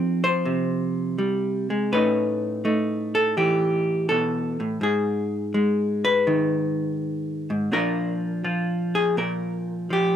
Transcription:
0.00 1.18 F3 medium
0.00 1.88 C4 medium
0.00 1.94 D#4 medium
0.00 0.23 G#4 medium
0.24 1.92 C5 loud
0.45 1.91 C3 medium
1.18 1.69 G3 medium
1.70 1.92 G#3 medium
1.93 4.10 A2 medium
1.93 2.64 A3 soft
1.93 4.81 C#4 soft
1.93 2.65 D#4 medium
1.93 3.14 B4 medium
2.65 4.80 A3 medium
2.65 4.80 D#4 soft
3.15 3.37 A4 loud
3.37 4.80 E3 medium
3.37 4.09 G4 medium
4.09 4.60 B2 medium
4.09 4.82 A4 loud
4.60 4.81 A2 medium
4.81 7.49 G#2 medium
4.81 6.04 G#4 medium
5.54 7.72 G#3 medium
6.05 7.72 B4 loud
6.27 7.70 D#3 medium
7.50 7.71 G#2 medium
7.72 9.16 A#2 medium
7.72 8.43 F3 soft
7.72 10.15 D4 soft
7.72 8.43 F4 medium
7.72 8.95 A#4 loud
8.44 9.89 F3 medium
8.44 10.15 F4 soft
8.95 9.18 G#4 loud
9.17 10.15 A#2 medium
9.17 9.91 A#4 medium
9.90 10.15 F3 medium
9.90 10.15 G4 medium

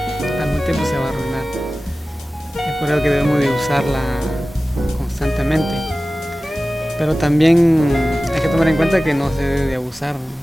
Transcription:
0.00 0.37 G#1 medium
0.00 0.18 A#4 medium
0.00 0.19 F#5 medium
0.07 snare soft
0.19 0.38 C#3 medium
0.19 0.39 F#3 medium
0.19 0.39 B3 medium
0.19 0.39 F4 medium
0.19 0.55 F#4 medium
0.19 0.40 A#4 medium
0.19 0.60 D#5 medium
0.19 closed hi-hat soft
0.40 0.52 F#1 medium
0.40 open hi-hat soft
0.52 0.95 D#2 medium
0.52 0.75 F#4 medium
0.52 open hi-hat soft
0.58 0.77 C#5 medium
0.73 0.86 D#3 medium
0.73 0.86 G#3 medium
0.73 0.86 C#4 soft
0.73 1.11 D#4 medium
0.73 0.86 F#4 soft
0.73 0.87 B4 medium
0.73 snare medium
0.73 ride medium
0.78 1.11 B4 medium
0.97 1.07 C#2 medium
1.06 1.18 G1 medium
1.06 1.76 C#4 medium
1.06 1.76 A#4 medium
1.06 open hi-hat soft
1.19 1.83 G#1 medium
1.19 open hi-hat soft
1.53 1.73 F3 medium
1.53 1.73 A#3 soft
1.53 1.73 D#4 soft
1.53 1.73 G#4 soft
1.53 1.74 C#5 medium
1.53 closed hi-hat soft
1.73 open hi-hat soft
1.86 2.51 D#2 medium
1.86 open hi-hat soft
2.19 closed hi-hat soft
2.40 open hi-hat soft
2.53 2.96 G#1 medium
2.53 2.89 A#4 medium
2.53 open hi-hat soft
2.58 2.92 F#5 medium
2.87 3.21 F#4 medium
2.87 closed hi-hat soft
2.91 3.27 D#5 medium
2.99 3.09 A#1 soft
3.07 3.21 F#1 medium
3.07 open hi-hat soft
3.20 3.85 B1 medium
3.20 3.40 D#3 soft
3.20 3.41 G#3 soft
3.20 3.41 C#4 soft
3.20 3.42 F#4 medium
3.20 3.41 F#4 soft
3.20 3.41 B4 medium
3.20 open hi-hat soft
3.25 3.44 C#5 medium
3.41 3.73 D#4 medium
3.41 snare medium
3.41 ride medium
3.46 3.75 B4 medium
3.75 3.88 D#3 soft
3.75 3.88 G#3 soft
3.75 4.39 C#4 medium
3.75 3.88 C#4 soft
3.75 3.88 F#4 soft
3.75 4.40 A#4 medium
3.75 3.88 B4 medium
3.75 open hi-hat soft
3.87 4.38 G#1 medium
3.87 open hi-hat soft
4.21 4.41 F#3 medium
4.21 4.41 B3 soft
4.21 4.41 F4 medium
4.21 4.41 A#4 soft
4.21 4.42 D#5 medium
4.21 closed hi-hat soft
4.42 4.54 A1 medium
4.55 5.19 B1 medium
4.55 open hi-hat soft
4.75 4.87 D#3 medium
4.75 4.88 G#3 medium
4.75 4.88 C#4 medium
4.75 4.88 F#4 medium
4.75 4.88 B4 medium
4.89 closed hi-hat soft
5.09 open hi-hat soft
5.21 5.53 A#1 medium
5.21 5.56 G#4 medium
5.21 5.58 D#5 medium
5.21 open hi-hat soft
5.54 5.87 G#1 medium
5.54 5.74 G3 medium
5.54 5.74 C4 soft
5.54 5.75 F4 soft
5.54 5.89 A#4 medium
5.54 5.75 A#4 soft
5.54 5.75 D#5 medium
5.54 5.92 G5 medium
5.54 closed hi-hat soft
5.76 open hi-hat soft
5.87 6.40 F2 medium
5.87 6.41 G#4 medium
5.87 6.43 F5 medium
5.87 open hi-hat soft
6.22 closed hi-hat soft
6.42 7.05 G#4 medium
6.42 7.06 D#5 medium
6.42 muted upright bass stroke soft
6.42 open hi-hat soft
6.55 7.07 A#1 medium
6.55 open hi-hat soft
6.89 closed hi-hat soft
7.11 7.22 A1 medium
7.11 7.22 F3 medium
7.11 7.22 A#3 soft
7.11 7.22 D#4 medium
7.11 7.23 G#4 medium
7.11 7.23 C#5 medium
7.11 open hi-hat soft
7.23 7.74 F1 medium
7.23 open hi-hat soft
7.56 closed hi-hat soft
7.77 7.89 A1 medium
7.77 8.21 F3 medium
7.77 8.21 A#3 medium
7.77 8.22 D#4 soft
7.77 8.22 G#4 soft
7.77 8.22 C#5 medium
7.77 open hi-hat soft
7.89 8.21 A#1 medium
7.89 8.26 G#4 medium
7.89 open hi-hat soft
7.94 8.29 F5 medium
8.11 snare soft
8.23 8.54 B1 medium
8.23 8.57 F4 medium
8.23 closed hi-hat soft
8.28 8.59 C#5 medium
8.44 8.88 G3 medium
8.44 8.88 C4 medium
8.44 8.88 F4 medium
8.44 8.89 A#4 medium
8.44 8.89 D#5 medium
8.57 9.07 F1 medium
8.57 8.77 D#4 medium
8.57 open hi-hat soft
8.61 8.79 C5 medium
8.79 9.01 G4 medium
8.79 9.03 D#5 medium
8.90 closed hi-hat soft
9.03 9.15 C4 soft
9.03 9.18 A4 medium
9.11 9.74 C#4 medium
9.11 muted upright bass stroke soft
9.11 open hi-hat soft
9.16 9.74 A#4 medium
9.23 9.74 F#1 medium
9.23 open hi-hat soft
9.57 closed hi-hat soft

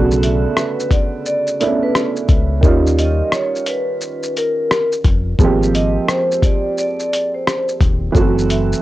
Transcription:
0.00 0.45 B1 loud
0.00 1.57 C#3 medium
0.00 1.55 D3 medium
0.00 1.56 A3 medium
0.00 1.57 B3 medium
0.00 1.58 F#4 medium
0.11 shaker medium
0.23 0.54 E5 medium
0.23 closed hi-hat medium
0.23 shaker soft
0.57 0.88 B4 medium
0.57 cross-stick medium
0.57 shaker medium
0.80 shaker soft
0.91 1.22 D5 medium
0.91 kick medium
0.91 closed hi-hat medium
0.91 shaker soft
1.26 1.78 D5 medium
1.26 shaker medium
1.47 shaker medium
1.60 2.64 A3 medium
1.60 2.64 B3 medium
1.60 2.64 C#4 medium
1.60 2.63 D4 medium
1.60 2.65 E4 medium
1.60 closed hi-hat medium
1.60 shaker soft
1.83 2.13 B4 medium
1.95 cross-stick loud
1.95 shaker medium
2.16 shaker soft
2.29 2.63 C#2 medium
2.29 kick medium
2.29 closed hi-hat medium
2.29 shaker soft
2.61 3.21 D#2 loud
2.61 5.34 D#3 medium
2.61 5.35 G3 medium
2.61 5.35 D#4 medium
2.61 kick loud
2.61 shaker medium
2.65 5.36 C#4 medium
2.65 5.37 F4 medium
2.87 shaker soft
2.99 3.29 D#5 medium
2.99 closed hi-hat medium
2.99 shaker medium
3.32 3.64 C#5 medium
3.32 cross-stick medium
3.32 shaker medium
3.55 shaker soft
3.66 4.32 B4 medium
3.66 closed hi-hat medium
3.66 shaker soft
4.01 shaker medium
4.23 shaker medium
4.37 4.89 A#4 medium
4.37 closed hi-hat medium
4.37 shaker soft
4.71 cross-stick loud
4.71 shaker medium
4.92 shaker soft
5.04 5.33 F1 loud
5.04 kick medium
5.04 closed hi-hat medium
5.04 shaker soft
5.39 5.96 G#1 loud
5.39 8.11 F3 medium
5.39 8.12 G#3 medium
5.39 8.12 A#3 medium
5.39 kick loud
5.39 shaker medium
5.43 8.13 C4 medium
5.43 8.14 G4 medium
5.63 shaker soft
5.75 6.05 D#5 medium
5.75 closed hi-hat medium
5.75 shaker soft
6.08 6.40 C5 medium
6.08 cross-stick medium
6.08 shaker medium
6.32 shaker soft
6.42 6.74 D5 medium
6.42 kick medium
6.42 closed hi-hat medium
6.42 shaker soft
6.78 7.31 D5 medium
6.78 shaker medium
7.00 shaker medium
7.13 closed hi-hat medium
7.13 shaker soft
7.34 7.65 C5 medium
7.47 cross-stick loud
7.47 shaker medium
7.69 shaker soft
7.81 8.10 D#1 loud
7.81 kick medium
7.81 closed hi-hat medium
7.81 shaker soft
8.12 8.72 F#1 loud
8.12 8.81 E3 medium
8.12 8.81 F#3 medium
8.12 8.81 A3 medium
8.12 kick medium
8.12 shaker medium
8.16 8.81 C4 medium
8.16 8.81 F#4 medium
8.38 shaker soft
8.50 8.81 E5 medium
8.50 closed hi-hat medium
8.50 shaker soft
8.73 shaker medium

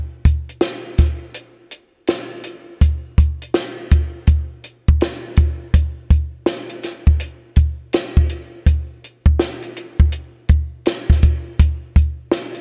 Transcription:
0.25 kick medium
0.25 closed hi-hat medium
0.49 closed hi-hat medium
0.61 snare loud
0.61 closed hi-hat medium
0.98 kick medium
0.98 snare soft
0.98 closed hi-hat medium
1.34 closed hi-hat medium
1.71 closed hi-hat medium
2.07 snare loud
2.07 closed hi-hat medium
2.44 closed hi-hat medium
2.81 kick medium
2.81 closed hi-hat medium
3.18 kick medium
3.18 closed hi-hat medium
3.42 closed hi-hat medium
3.54 snare loud
3.54 closed hi-hat loud
3.91 kick medium
3.91 closed hi-hat medium
4.27 kick loud
4.27 closed hi-hat medium
4.64 closed hi-hat medium
4.88 kick loud
5.01 snare loud
5.01 closed hi-hat medium
5.36 kick loud
5.36 closed hi-hat medium
5.74 kick loud
5.74 closed hi-hat medium
6.10 kick medium
6.10 closed hi-hat soft
6.46 snare loud
6.46 closed hi-hat medium
6.69 closed hi-hat medium
6.83 snare soft
6.83 closed hi-hat medium
7.07 kick medium
7.20 closed hi-hat medium
7.56 kick medium
7.56 closed hi-hat medium
7.93 snare loud
7.93 closed hi-hat medium
8.17 kick medium
8.29 closed hi-hat medium
8.66 kick medium
8.66 closed hi-hat medium
9.04 closed hi-hat medium
9.26 kick medium
9.39 snare loud
9.39 closed hi-hat medium
9.62 closed hi-hat soft
9.76 closed hi-hat medium
10.00 kick medium
10.12 closed hi-hat medium
10.49 kick medium
10.49 closed hi-hat medium
10.86 snare loud
10.86 closed hi-hat medium
11.10 kick medium
11.10 snare soft
11.22 kick medium
11.22 closed hi-hat medium
11.59 kick medium
11.59 closed hi-hat medium
11.96 kick medium
11.96 closed hi-hat soft
12.32 snare loud
12.32 closed hi-hat medium
12.54 closed hi-hat medium

